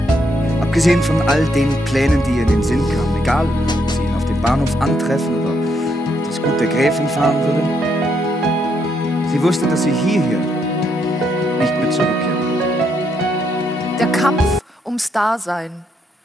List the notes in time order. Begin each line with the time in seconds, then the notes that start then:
Already playing: G#3 C4 G#4
0.08 A1 C#3 E3 G#3 B3 C#4 E4 G#4 C#5 E5, kick, closed hi-hat
0.49 C#4, closed hi-hat
0.89 A3 C#5, closed hi-hat
1.28 C#4, cross-stick, closed hi-hat
1.69 A3, cross-stick, closed hi-hat
2.08 F#1 C#4 C#5, kick, closed hi-hat
2.47 E1 D#3 E3 F#3 G#3 D#4 G#4 B4, kick, closed hi-hat
2.87 D#4, closed hi-hat
3.28 B3, closed hi-hat
3.67 D#4, snare
3.88 snare
4.07 B3
4.46 F#1 D#4, mid tom
4.66 floor tom
4.86 E3 G#3 B3 E4 G#4
5.06 E4
5.26 G#4
5.46 B3
5.66 G#4
5.86 E4
6.06 E3
6.26 E4
6.44 G#3 B3 E4 G#4 B4
6.66 B3
6.85 G#4 E5
7.05 E4
7.17 F#5
7.23 E3 G#3 B3 E4 E5
7.45 E4
7.65 G#4
7.82 B3 D#5
8.02 G#4 F#5
8.24 E4
8.43 E3 G#3 B3 E4 G#5
8.64 E4
8.84 G#4
9.04 B3
9.24 G#4
9.44 E4
9.62 D#3 F#3 B3 D#4 F#4
9.84 D#4
10.03 F#4
10.23 B3
10.43 F#4
10.62 D#4
10.82 F#3
11.03 D#4
11.21 F#4 B4
11.42 B3
11.60 F#4 D#5
11.82 D#4
12.00 F#3 B3 D#4 D#5
12.21 D#4
12.42 F#4
12.60 B3 C#5
12.79 F#4 E5
13.01 D#4
13.19 F#3 F#5
13.40 D#4
13.60 F#4
13.80 B3
14.00 F#3 B3 D#4 F#4
14.20 D#4
14.38 F#1 C#3 F#3 G#3 A3 F#4 G#4 G#5, kick, closed hi-hat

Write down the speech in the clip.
Abgesehen von all den Plänen, die ihr in den Sinn kamen, egal ob sie ihn auf dem Bahnhof antreffen oder das Gut der Gräfin fahren würde, sie wusste, dass sie hierher nicht mehr zurückkehren würde. Der Kampf ums Dasein